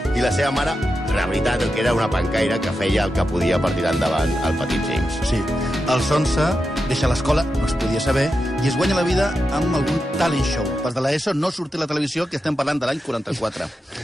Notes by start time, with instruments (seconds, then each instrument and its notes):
0.05 analog synth bass F#1, analog synth pad C#3 F#3 A3 E4, fm electric piano C#4 F#4 A4, synth arpeggio sound G#4, analog synth lead F#5, kick, closed hi-hat
0.18 synth arpeggio sound F#4, closed hi-hat
0.31 analog synth bass F#2, synth arpeggio sound E4, closed hi-hat
0.44 closed hi-hat
0.56 analog synth bass F#1, synth arpeggio sound E4, analog synth lead F#5, snare, clap, closed hi-hat
0.69 synth arpeggio sound G#4, closed hi-hat
0.82 analog synth bass F#2, synth arpeggio sound F#4, kick, closed hi-hat
0.95 closed hi-hat
1.08 analog synth bass F#1, synth arpeggio sound E4, analog synth lead C#5, kick, closed hi-hat
1.21 closed hi-hat
1.34 analog synth bass F#1, fm electric piano C#4 F#4 A4, synth arpeggio sound E4, closed hi-hat
1.47 analog synth bass F#1, synth arpeggio sound G#4, closed hi-hat
1.60 analog synth bass G#1, synth arpeggio sound F#4, analog synth lead B4, snare, clap, closed hi-hat
1.73 synth arpeggio sound E4, closed hi-hat
1.86 analog synth bass A1, synth arpeggio sound E4, analog synth lead B4, open hi-hat
1.99 synth arpeggio sound F#4, closed hi-hat
2.12 analog synth bass F#1, fm electric piano C#4 F#4 B4, synth arpeggio sound G#4, analog synth lead C#5, kick, closed hi-hat
2.25 synth arpeggio sound F#4, closed hi-hat
2.37 analog synth bass F#2, synth arpeggio sound E4, closed hi-hat
2.51 closed hi-hat
2.63 analog synth bass F#1, synth arpeggio sound E4, snare, clap, closed hi-hat
2.76 synth arpeggio sound G#4, closed hi-hat
2.89 analog synth bass F#2, synth arpeggio sound F#4, kick, closed hi-hat
3.02 closed hi-hat
3.15 analog synth bass F#1, synth arpeggio sound E4, kick, closed hi-hat
3.28 closed hi-hat
3.41 analog synth bass F#1, fm electric piano C#4 F#4 A4, synth arpeggio sound E4, analog synth lead E5, closed hi-hat
3.54 analog synth bass F#1, synth arpeggio sound G#4, closed hi-hat
3.67 analog synth bass G#1, synth arpeggio sound F#4, analog synth lead E5, snare, closed hi-hat
3.80 synth arpeggio sound E4, closed hi-hat
3.93 analog synth bass C#2, synth arpeggio sound E4, snare, open hi-hat
4.06 synth arpeggio sound F#4, snare, closed hi-hat
4.18 analog synth bass E1, analog synth pad C#3 G#3 B3, fm electric piano B3 E4 G#4, synth arpeggio sound G#4, analog synth lead G#5, kick, crash
4.31 synth arpeggio sound F#4, closed hi-hat
4.44 analog synth bass E2, synth arpeggio sound E4, closed hi-hat
4.57 closed hi-hat
4.70 analog synth bass E1, synth arpeggio sound E4, analog synth lead G#5, snare, clap, closed hi-hat
4.83 synth arpeggio sound G#4, closed hi-hat
4.96 analog synth bass E2, synth arpeggio sound F#4, kick, closed hi-hat
5.09 closed hi-hat
5.22 analog synth bass E1, synth arpeggio sound E4, analog synth lead D#5, kick, closed hi-hat
5.35 closed hi-hat
5.48 analog synth bass E1, fm electric piano B3 E4 G#4, synth arpeggio sound E4, closed hi-hat
5.61 analog synth bass E1, synth arpeggio sound G#4, closed hi-hat
5.74 analog synth bass G#1, synth arpeggio sound F#4, snare, clap, closed hi-hat
5.86 synth arpeggio sound E4, closed hi-hat
5.99 analog synth bass C#2, synth arpeggio sound E4, analog synth lead C#5, open hi-hat
6.12 synth arpeggio sound F#4, closed hi-hat
6.25 analog synth bass E1, fm electric piano B3 E4 G#4, analog synth pad C#4, synth arpeggio sound G#4, analog synth lead D#5, kick, closed hi-hat
6.38 synth arpeggio sound F#4, closed hi-hat
6.51 analog synth bass E2, synth arpeggio sound E4, closed hi-hat
6.64 closed hi-hat
6.77 analog synth bass E1, synth arpeggio sound E4, snare, clap, closed hi-hat
6.90 synth arpeggio sound G#4, closed hi-hat
7.03 analog synth bass E2, synth arpeggio sound F#4, kick, closed hi-hat
7.16 closed hi-hat
7.29 analog synth bass E1, synth arpeggio sound E4, kick, closed hi-hat
7.42 closed hi-hat
7.54 analog synth bass E1, fm electric piano B3 E4 G#4, synth arpeggio sound E4, analog synth lead E5, kick, closed hi-hat
7.67 analog synth bass E1, synth arpeggio sound G#4, closed hi-hat
7.80 analog synth bass G#1, synth arpeggio sound F#4, analog synth lead E5, snare, clap, closed hi-hat
7.93 synth arpeggio sound E4, closed hi-hat
8.06 analog synth bass C#2, synth arpeggio sound E4, open hi-hat
8.19 synth arpeggio sound F#4, closed hi-hat
8.32 analog synth bass B1, analog synth pad F#3 B3 D#4, fm electric piano B3 D#4 F#4, synth arpeggio sound G#4, analog synth lead G#5, kick, closed hi-hat
8.45 synth arpeggio sound F#4, closed hi-hat
8.58 analog synth bass B2, synth arpeggio sound D#4, closed hi-hat
8.71 closed hi-hat
8.84 analog synth bass B1, synth arpeggio sound D#4, snare, clap, closed hi-hat
8.97 synth arpeggio sound F#4, closed hi-hat
9.10 analog synth bass B2, synth arpeggio sound E4, analog synth lead F#5, kick, closed hi-hat
9.23 closed hi-hat
9.36 analog synth bass B1, synth arpeggio sound D#4, analog synth lead C#5, kick, closed hi-hat
9.49 closed hi-hat
9.62 analog synth bass B1, fm electric piano B3 D#4 F#4, synth arpeggio sound D#4, closed hi-hat
9.74 analog synth bass B1, synth arpeggio sound G#4, closed hi-hat
9.87 analog synth bass C#2, synth arpeggio sound F#4, snare, clap, closed hi-hat
10.00 synth arpeggio sound E4, closed hi-hat
10.13 analog synth bass F#2, synth arpeggio sound E4, open hi-hat
10.26 synth arpeggio sound F#4, closed hi-hat
10.39 analog synth bass B1, fm electric piano B3 D#4 G#4, synth arpeggio sound G#4, kick, closed hi-hat
10.52 synth arpeggio sound F#4, closed hi-hat
10.65 analog synth bass B2, synth arpeggio sound D#4, closed hi-hat
10.78 closed hi-hat